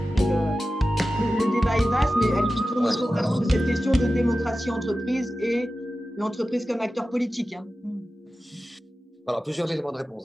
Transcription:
Already playing: G1 G3 C4 C#4 F4 A#4
0.16 G#1 G#3 C4 D#4 F#4 G#5, kick, closed hi-hat
0.20 A#4
0.59 C6, closed hi-hat
0.81 G#1 A#5, kick
0.97 finger snap, snare, closed hi-hat
1.37 G#3 C4 D#4 F#4 C#6, muted fingered electric bass stroke, closed hi-hat
1.41 A#4
1.62 F#1, kick
1.79 D#6, kick, closed hi-hat
2.02 kick
2.20 A#1 G#3 A#3 D#4 F#4, closed hi-hat
2.24 C4 A#4
2.48 snare
3.41 G3
3.46 C4, kick
3.50 D#2 C#4 G6, ride
3.55 F4
3.60 A#4
3.86 G3
3.90 C4, kick
3.94 D#2 C#4 G6, ride
3.99 F4
4.04 A#4

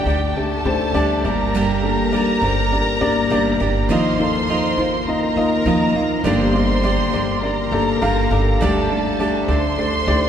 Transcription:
Already playing: D3 A3 D4 G4 D5 G5
0.05 D2 A3 D4 G4 A4 D5
0.10 D4
0.36 A3 D4 G4 A4 D5 A5
0.65 D2 A3 D4 G4 C5
0.94 D2 G3 A3 D4 G4 D5
0.99 A4
1.24 G1 G2 A#3 D4 G4 A#4 D5 A#5
1.28 G3
1.54 G2 D3 G3 A#3 G4 A#4
1.82 A#3 D4 G4 A4
2.12 G3 A#3 D4 G4 D5
2.16 A#4
2.42 G1 G3 A#3 D4 G4 A#4 C5
2.72 A#3 D4 G4 D5
3.01 G1 A#3 D4 G4 D5
3.30 G1 G3 A#3 D4 G4 A#4 D5
3.60 G1 G3 A#3 D4 G4 A#4 D5
3.89 D#2 D#3 F3 A#3 D#4 F4 A#4 C5 D#5 C6
4.19 A#3 D#4 F4 A4
4.48 F3 A#3 D#4 F4 A#4 D#5
4.77 D#2 A#3 D#4 F4 A#4 C5
5.06 A#3 D#4 F4 A#4 D#5 A#5
5.36 D#2 A#3 D#4 F4 D#5
5.65 D#2 F3 A#3 D#4 F4 A#4 D#5
5.95 D#2 A#3 D#4 F4 A#4 D#5
5.99 A#3
6.24 G1 G2 D3 G3 A#3 D4 G4 A#4 C5 D5 C6
6.54 A#3 D4 G4 D5
6.83 G3 A#3 D4 G4 A#4 D5
7.13 G1 G3 A#3 D4 G4 A#4 D5
7.42 A#3 D4 G4 A#4 D5 A#5
7.71 G1 A#3 D4 G4 A4
8.01 G1 G3 A#3 D4 G4 A#4 F5
8.31 G1 G3 A#3 D4 G4 A4 A#4
8.60 D2 D3 G3 A3 D4 G4 A4 D5 A5
8.90 A3 D4 G4 D5
9.19 G3 A3 D4 G4 A4 D5
9.48 D2 A3 D4 G4 A4 C5 D5 C6
9.52 D4
9.78 A3 D4 G4 D5
10.07 D2 A3 D4 G4 D5

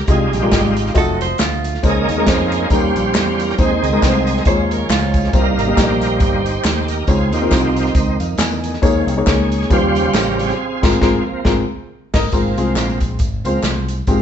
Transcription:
0.04 C2 G3 G#3 A#4, closed hi-hat
0.08 C3 G#3 D#4 F4 G4 G#4 D#5, kick, tambourine
0.33 A#1 D#4 G4, closed hi-hat, tambourine
0.43 G#3 F4 G4 A#4
0.51 G#1 G3 F4 G4 D#5, kick, snare, clap, closed hi-hat, tambourine
0.57 G#3
0.77 closed hi-hat, tambourine
0.86 snare
0.94 F1 F#3 A3 D#4 F4 F#4 A4 D#5, kick, closed hi-hat, tambourine
1.21 C5, closed hi-hat, tambourine
1.38 D2 F4, snare, clap, closed hi-hat, tambourine
1.64 closed hi-hat, tambourine
1.74 snare
1.83 C#2 C#3 G#3 A#3 C#4 D#4 G#4 A#4 C5 D#5, kick, closed hi-hat, tambourine
2.09 D#2, closed hi-hat, tambourine
2.18 G#3 C#4 D#4 A#4
2.23 C#5, snare, closed hi-hat
2.27 F2 G#3 C4 D#4 G#4 C5, kick, clap, tambourine
2.32 C#4
2.52 closed hi-hat, tambourine
2.70 D#2 D#3 G3 C#4 D#4 F4 G4 A#4 C5, kick, closed hi-hat, tambourine
2.95 A#1, closed hi-hat, tambourine
3.14 E2, snare, clap, closed hi-hat, tambourine
3.40 A#4, closed hi-hat, tambourine
3.50 snare
3.58 D#2 D#3 G#3 C4 D#4 G#4 C5, kick, closed hi-hat, tambourine
3.83 C#2 D#5, closed hi-hat, tambourine
3.92 G#3 C4 D#4 A#4
4.01 C2 G#3 C4 D#4 B4, kick, snare, clap, closed hi-hat, tambourine
4.07 C5
4.12 F5
4.23 D#5
4.27 closed hi-hat, tambourine
4.32 C#5
4.37 D#5, snare
4.45 D#2 D#3 F3 G#3 C#4 D#4 F4 C5 C#5, kick, closed hi-hat, tambourine
4.71 A#4, closed hi-hat, tambourine
4.89 C#2 F4, snare, clap, closed hi-hat, tambourine
5.14 kick, closed hi-hat, tambourine
5.24 snare
5.33 C2 C3 G3 A#3 D#4 G4 A#4 C5 F5, kick, closed hi-hat, tambourine
5.58 G#1, closed hi-hat, tambourine
5.67 A#3 D#4 G4 D#5
5.77 A#1 A#3 D#4 G4 C5 D5, kick, snare, clap, closed hi-hat, tambourine
5.82 D#5
6.01 closed hi-hat, tambourine
6.20 G1 G3 A#3 D#4 G4 C5, kick, closed hi-hat, tambourine
6.46 closed hi-hat, tambourine
6.64 D#2, snare, clap, closed hi-hat, tambourine
6.83 A4
6.88 A#4, closed hi-hat, tambourine
7.07 C#2 C#3 C4 D#4 F4 G#4 C#5, kick, closed hi-hat, tambourine
7.33 D#2 D#3 C4 D#4 G4, closed hi-hat, tambourine
7.41 C4 D#4 F4 A#4
7.50 C2 C4 D#4 F4 C5, kick, snare, clap, closed hi-hat, tambourine
7.77 closed hi-hat, tambourine
7.86 snare
7.95 C#2, kick, closed hi-hat, tambourine
8.20 F2 F5, closed hi-hat, tambourine
8.38 E2 G#5, snare, clap, closed hi-hat, tambourine
8.64 closed hi-hat, tambourine
8.73 snare
8.82 D#2 D#3 F3 G#3 A#3 C#4 D#4 G#4 C#5, kick, closed hi-hat, tambourine
9.07 C2, closed hi-hat, tambourine
9.17 A#3 D#4 G#4 C#5
9.26 C#2 A#3 C#4 D#4 G#4 C#5, kick, snare, clap, closed hi-hat, tambourine
9.51 closed hi-hat, tambourine
9.61 snare
9.70 D#2 C#3 D#3 F3 G3 C#4 F4 G4 B4 C5, kick, closed hi-hat, tambourine
9.76 C5
9.95 closed hi-hat, tambourine
10.13 A1 A#4, snare, clap, closed hi-hat, tambourine
10.39 C4 F4 G#4, closed hi-hat, tambourine
10.49 snare
10.82 G#1 G#3 C4 F4 A#4, kick, snare, crash
11.01 G#1 G#3 C4 F4 A#4, kick, snare
11.26 F3 A#3 C4
11.45 G#1 G#3 C4 F4 A#4, kick, snare
12.14 G#1 A#4 D#5, kick, snare, crash
12.32 G#1 G#2 F3 G#3 A#3 C4 F4 A#4, kick, closed hi-hat, tambourine
12.57 C2 G#3 C4 F4 G#4, closed hi-hat, tambourine
12.76 A#1, snare, clap, closed hi-hat, tambourine
13.01 kick, closed hi-hat, tambourine
13.19 G#1, kick, closed hi-hat, tambourine
13.44 C#2 F3 G#3 A#3 C4 F4 C5, closed hi-hat, tambourine
13.62 C2, snare, clap, closed hi-hat, tambourine
13.88 closed hi-hat, tambourine
14.07 G#1 G#2 F3 G#3 A#3 C4 F4 G4, kick, closed hi-hat, tambourine

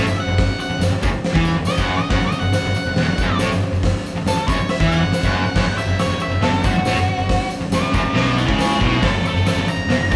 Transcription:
Already playing: E5
0.05 F#1 F#2, tambourine
0.16 F#5, muted distorted electric guitar stroke, muted picked electric bass stroke
0.26 F#1 F#2, tambourine
0.38 kick, snare, open hi-hat
0.60 F#5, tambourine
0.70 muted distorted electric guitar stroke, muted picked electric bass stroke
0.79 F#1 F#2, snare, open hi-hat, tambourine
0.91 muted distorted electric guitar stroke, muted picked electric bass stroke
1.02 F#1 F#2, kick, tambourine
1.12 muted distorted electric guitar stroke, muted picked electric bass stroke, tambourine
1.24 snare, open hi-hat
1.33 E2 E3, kick
1.45 tambourine
1.54 F#1 F#2
1.65 D#5, muted picked electric bass stroke, muted distorted electric guitar stroke, snare, open hi-hat, tambourine
1.77 F#1 F#2, kick, tambourine
1.82 F#5
1.96 D#5, muted picked electric bass stroke, muted distorted electric guitar stroke, tambourine
2.10 F#1 F#2 F#5, kick, snare, open hi-hat
2.19 F#1 F#2
2.26 D#5
2.31 muted picked electric bass stroke, muted distorted electric guitar stroke, tambourine
2.40 F#1 F#2 F#5, tambourine
2.52 F#5, muted picked electric bass stroke, muted distorted electric guitar stroke, snare, open hi-hat, tambourine
2.63 F#1 F#2
2.74 muted picked electric bass stroke, muted distorted electric guitar stroke, tambourine
2.85 F#1 F#2, tambourine
2.95 E1 E2, snare, open hi-hat
3.06 F#1 F#2
3.18 F#1 F#2, kick, tambourine
3.28 F#1 F#2
3.39 A1 A2, snare, open hi-hat, tambourine
3.50 F#1 F#2, tambourine
3.61 muted picked electric bass stroke, muted distorted electric guitar stroke
3.72 F#1 F#2, tambourine
3.83 kick, snare, open hi-hat, tambourine
3.95 tambourine
4.06 tambourine
4.15 muted picked electric bass stroke, muted distorted electric guitar stroke
4.24 F#1 F#2 A4, snare, open hi-hat, tambourine
4.35 muted picked electric bass stroke, muted distorted electric guitar stroke
4.47 F#1 F#2 C#5, kick, tambourine
4.58 muted picked electric bass stroke, muted distorted electric guitar stroke, tambourine
4.69 E5, snare, open hi-hat, tambourine
4.80 E2 E3, kick, tambourine
4.89 F#5, tambourine
5.01 F#1 F#2
5.11 muted distorted electric guitar stroke, muted picked electric bass stroke, snare, open hi-hat, tambourine
5.23 F#1 F#2, kick, tambourine
5.35 tambourine
5.45 muted distorted electric guitar stroke, muted picked electric bass stroke, tambourine
5.55 F#1 F#2, kick, snare, crash
5.65 F#1 F#2
5.75 E5, muted picked electric bass stroke, muted distorted electric guitar stroke, tambourine
5.87 F#1 F#2, tambourine
5.97 C#5, muted picked electric bass stroke, muted distorted electric guitar stroke, snare, open hi-hat, tambourine
6.06 F#1
6.11 F#2
6.18 muted picked electric bass stroke, muted distorted electric guitar stroke, tambourine
6.22 E5
6.28 F#1 F#2, tambourine
6.39 E1 E2 A4, snare, open hi-hat
6.51 F#1 F#2
6.63 F#1 F#2 F#4, kick, tambourine
6.73 F#1
6.77 F#2
6.82 A1, snare, open hi-hat, tambourine
6.87 A2
6.94 F#1 F#2, tambourine
7.05 muted picked electric bass stroke, muted distorted electric guitar stroke
7.18 F#1 F#2, tambourine
7.29 kick, snare, open hi-hat
7.50 tambourine
7.61 muted distorted electric guitar stroke, muted picked electric bass stroke, tambourine
7.71 F#1 F#2 A#4 F#5, snare, open hi-hat, tambourine
7.82 muted distorted electric guitar stroke, muted picked electric bass stroke
7.92 F#1 F#2 A#4 F#5, kick, tambourine
8.04 muted picked electric bass stroke, muted distorted electric guitar stroke, tambourine
8.13 B1 B2 A#4 F#5, snare, open hi-hat
8.38 C#5 A5, tambourine
8.46 C#2 C#3, kick
8.59 C#5 A5, snare, open hi-hat, tambourine
8.71 tambourine
8.80 B1 B2 C#5 A5, kick
8.93 tambourine
9.01 F#1 F#2 E5 C#6, kick, snare, open hi-hat
9.12 F#1 F#2
9.23 muted distorted electric guitar stroke, muted picked electric bass stroke, tambourine
9.27 E5 C#6
9.33 F#1 F#2, tambourine
9.45 E5 C#6, muted picked electric bass stroke, muted distorted electric guitar stroke, snare, open hi-hat, tambourine
9.56 F#1 F#2
9.67 A#5, muted picked electric bass stroke, muted distorted electric guitar stroke, tambourine
9.76 F#1 F#2, tambourine
9.87 E1 E2, snare, open hi-hat
9.99 F#1 F#2
10.11 F#1 F#2, kick, tambourine

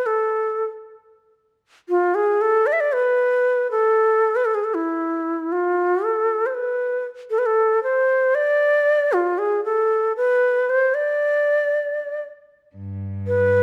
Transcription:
0.06 A4
1.89 F4
2.15 G#4
2.41 A4
2.67 D5
2.73 E5
2.80 D5
2.94 B4
3.71 A4
4.36 B4
4.45 A4
4.55 G#4
4.64 A4
4.75 E4
5.52 F4
6.04 A4
6.46 C5
6.55 B4
7.30 A4
7.38 B4
7.46 A4
7.83 C5
8.35 D5
9.13 F4
9.38 G#4
9.65 A4
10.17 B4
10.69 C5
10.94 D5
12.76 G2
13.27 B4

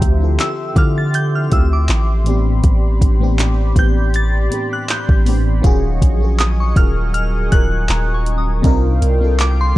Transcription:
Already playing: D3 F3 C4 E4 F4 G4 E5 G5 C6 G6
0.02 D2, kick, closed hi-hat
0.19 D3 C4 E4 F4
0.24 A4
0.40 E6, clap, closed hi-hat
0.74 D3 C4 E4 F4 D6, kick, closed hi-hat
0.78 G4 F6
0.98 A6
1.14 G6, closed hi-hat
1.35 F6
1.49 D2 D3 C4 E4 F4 E6, kick, closed hi-hat
1.54 G4
1.73 D6
1.89 A1, clap, closed hi-hat
2.24 A2 E3 B3 C4 D4 G4 D5 B5, closed hi-hat
2.29 G4
2.64 A1, kick, closed hi-hat
3.01 A1, kick, closed hi-hat
3.19 A2 E3 B3 C4 D4
3.24 G4
3.39 clap, closed hi-hat
3.74 A1 A2 E3 B3 C4 D4, kick, closed hi-hat
3.79 G4 G6
4.14 A6, closed hi-hat
4.49 A2 E3 B3 C4 D4, closed hi-hat
4.54 G4
4.73 F#6
4.89 G6, clap, closed hi-hat
5.09 A1, kick
5.24 A2 E3 B3 C4 D4, open hi-hat
5.29 G4
5.62 D#3 F#3 C#4 F4 F#4 D#5 G#5 C#6, kick, closed hi-hat
5.66 G#4
6.02 A#1, kick, closed hi-hat
6.20 D#3 C#4 F4 F#4
6.24 G#4
6.39 D#6, clap, closed hi-hat
6.60 C#6
6.74 D#1 D#3 C#4 F4 F#4 F6, kick, closed hi-hat
6.79 A#4
7.14 F6, closed hi-hat
7.50 D#1 D#3 C#4 F4 F#4 F#6, kick, closed hi-hat
7.54 A#4
7.89 D#1 A#5, clap, closed hi-hat
8.14 C#6
8.26 closed hi-hat
8.38 D#6
8.62 C2 C3 C4 D4 D#4 F4 F5 G5, kick, closed hi-hat
8.67 A#4
9.02 C2, closed hi-hat
9.19 C3 C4 D4 D#4 F4
9.24 A4
9.40 D6, clap, closed hi-hat
9.61 C6
9.74 C3

